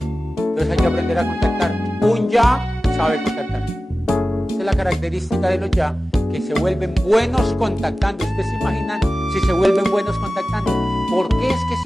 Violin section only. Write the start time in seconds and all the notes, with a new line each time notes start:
0.78 F#4 F#5
1.20 G#4 G#5
2.43 F#4 F#5
2.84 F#4 F#5